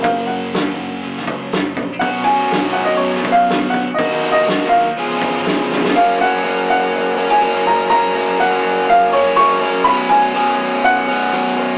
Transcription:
<<
  \new Staff \with { instrumentName = "Upright piano" } { \time 4/4 \key fis \major \tempo 4 = 122 eis''8 fis''2. r8 | fis''8 gis''4 fis''16 dis''16 cis''8. eis''8. fis''8 | dis''8. dis''8. eis''4. r4 | eis''8 fis''4 fis''4~ fis''16 gis''8. ais''8 |
ais''4 fis''4 eis''8 cis''8 cis'''4 | b''8 gis''4 r8 fis''2 | }
  \new Staff \with { instrumentName = "Overdriven electric guitar" } { \time 4/4 \key fis \major <ais cis' fis'>1 | <fis b cis' fis'>1 | <fis ais dis' fis'>2 <eis b cis' gis'>2 | <fis ais cis'>8 <ais cis'>8 <fis ais cis'>4. <ais cis'>8 <fis ais cis'>8 <ais cis'>8 |
<fis ais cis'>8 <ais cis'>8 <fis ais cis'>4. <ais cis'>8 <fis ais cis'>8 <ais cis'>8 | <fis b cis'>8 <b cis'>8 <fis b cis'>4. <b cis'>8 <fis b cis'>8 <b cis'>8 | }
  \new Staff \with { instrumentName = "Distorted electric guitar" } { \time 4/4 \key fis \major <fis, cis fis ais cis' fis'>1 | <b, fis b cis' fis'>1 | <dis ais dis' fis'>2 <cis eis gis cis' eis'>2 | r1 |
r1 | r1 | }
  \new Staff \with { instrumentName = "Picked electric bass" } { \clef bass \time 4/4 \key fis \major fis,,8 fis,,8 dis,8 fis,,8 fis,,8 cis,8 fis,,8 ais,,8 | b,,8 fis,8 b,,8 b,,8 fis,4 gis,,8 d,8 | dis,8 dis,8 cis,8 dis,8 cis,8 gis,,8 cis,8 cis,8 | r1 |
r1 | r1 | }
  \new DrumStaff \with { instrumentName = "Drums" } \drummode { \time 4/4 <hho bd>4 <hho sn>4 hho16 sn16 bd8 <hho sn>8 bd8 | <hho bd>4 <hho sn>4 hho16 sn16 bd8 <hho sn>8 bd8 | <hho bd>4 <hho sn>16 sn8. hho8 bd8 <hho sn>8 sn16 sn16 | r4 r4 r4 r4 |
r4 r4 r4 r4 | r4 r4 r4 r4 | }
>>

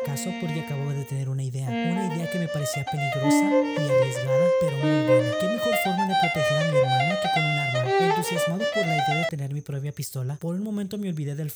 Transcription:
\new Staff \with { instrumentName = "Violin" } { \time 3/4 \key bes \major \tempo 4 = 117 << { bes'2 r4 | bes8 a'16 bes'16 d''8 d''16 ees''16 f''16 g''16 f''16 ees''16 | d'8 c''16 bes'16 d''16 c''16 bes'16 d''16 c''8. bes'16 | ees'8 c''16 d''16 ees''8 ees''16 f''16 g''16 a''16 g''16 f''16 |
ees''8 d''16 c''16 g''16 f''16 ees''16 g''16 f''8. ees''16 | \key f \major g'8 a'16 bes'16 d''8 d''16 e''16 f''16 g''16 f''16 e''16 | } \\ { bes4. r4. | r2. | r2. | r2. |
r2. | r2. | } >> }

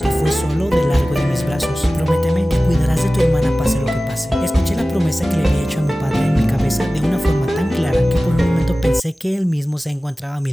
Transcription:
<<
  \new Staff \with { instrumentName = "Hollow-body jazz guitar" } { \time 4/4 \key e \phrygian \tempo 4 = 133 g'8 a'4 b'4 d''4 d''8~ | d''8 b'2 r8 b'4 | c''8 e''4 e''2~ e''8 | c''4 a'8 a'4. a'4 |
g'8 a'4 b'4 bes'4 b'8 | }
  \new Staff \with { instrumentName = "Nylon-string guitar" } { \time 4/4 \key e \phrygian << { <f b e'>4 r8 <f b e'>4 <f b e'>4 <d' g' b'>8~ | <d' g' b'>4. <d' g' b'>4 <d' g' b'>4 <c' g' b'>8~ | <c' g' b'>4. <c' g' b'>4 <c' g' b'>4 <g c' f'>8~ | <g c' f'>4. <g c' f'>4 <g c' f'>4 <b d' g'>8~ |
<b d' g'>4 <b d' g'>4. <cis' gis' c''>4 <c' g' b'>8 | } \\ { d2 d2 | e2 b,2 | a2 e2 | d2 a,2 |
e2 b,4 r4 | } >> }
  \new Staff \with { instrumentName = "Upright bass" } { \clef bass \time 4/4 \key e \phrygian d,4. d,8 d,8 d,4. | e,4. b,,8 b,,8 b,,4. | a,,4. e,8 e,8 e,4. | d,4. a,,8 a,,8 a,,4. |
e,4. b,,8 b,,8 f,8 bes,,4 | }
  \new DrumStaff \with { instrumentName = "Drums" } \drummode { \time 4/4 <bd sn>8 <ss sn>8 sn8 <bd sn>8 <bd ss sn>8 sn8 sn8 <bd sn>8 | <bd ss sn>8 sn8 sn8 <bd ss sn>8 <bd sn>8 sn8 <ss sn>8 <bd sn>8 | <bd sn>8 <ss sn>8 sn8 <bd sn>8 <bd ss sn>8 sn8 sn8 <bd sn>8 | <bd ss sn>8 sn8 sn8 <bd ss sn>8 <bd sn>8 sn8 <ss sn>8 <bd sn>8 |
<bd sn>8 <ss sn>8 sn8 <bd sn>8 <bd ss sn>8 sn8 sn8 <bd sn>8 | }
>>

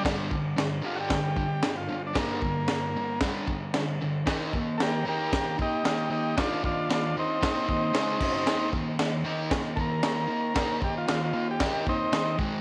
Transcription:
<<
  \new Staff \with { instrumentName = "Transistor combo organ" } { \time 4/4 \key ees \lydian \tempo 4 = 114 r4. f'16 <fis' g'>4. f'8 d'16 | bes2 r2 | r4 <g' a' bes'>8 <g' bes'>8 <g' bes'>8 <ees' g'>8 <ees' g'>8 <ees' g'>8 | <d' f'>8 <d' f'>8 <d' f'>8 <c' ees'>2~ <c' ees'>8~ |
<c' ees'>8 r2 <a' bes'>4.~ | <a' bes'>8 g'16 f'8 f'8 g'8. <c' ees'>4 r8 | }
  \new Staff \with { instrumentName = "Distorted electric guitar" } { \clef bass \time 4/4 \key ees \lydian <g, d g>8 <g, d>8 <g, d>8 <g, d g>8 <g, d>8 <g, d>8 <g, d>8 <g, d>8 | <g, d g>8 <g, d>8 <g, d>8 <g, d>8 <g, d g>8 <g, d>8 <g, d>8 <g, d>8 | <ees bes ees'>8 <ees bes>8 <ees bes>8 <ees bes ees'>8 <ees bes>8 <ees bes>8 <ees bes>8 <ees bes>8 | <ees bes ees'>8 <ees bes>8 <ees bes>8 <ees bes>8 <ees bes ees'>8 <ees bes>8 <cis gis cis'>8 <fis, cis fis>8 |
<ees bes ees'>8 <ees bes>8 <ees bes>8 <ees bes ees'>8 <ees bes>8 <ees bes>8 <ees bes>8 <ees bes>8 | <ees bes ees'>8 <ees bes>8 <ees bes>8 <ees bes>8 <ees bes ees'>8 <ees bes>8 <ees bes>8 <aes, ees aes>8 | }
  \new DrumStaff \with { instrumentName = "Drums" } \drummode { \time 4/4 <cymc bd sn>8 bd8 <cymc sn>4 <cymc bd sn>8 bd8 <cymc sn>4 | <cymc bd sn>8 bd8 <cymc sn>4 <cymc bd sn>8 bd8 <cymc sn>4 | <cymc bd sn>8 bd8 <cymc sn>4 <cymc bd sn>8 bd8 <cymc sn>4 | <cymc bd sn>8 bd8 <cymc sn>4 <cymc bd sn>8 bd8 <cymc sn>8 <cymc bd>8 |
<cymc sn>8 bd8 <cymc sn>4 <cymc bd sn>8 bd8 <cymc sn>4 | <cymc bd sn>8 bd8 <cymc sn>4 <cymc bd sn>8 bd8 <cymc sn>8 bd8 | }
>>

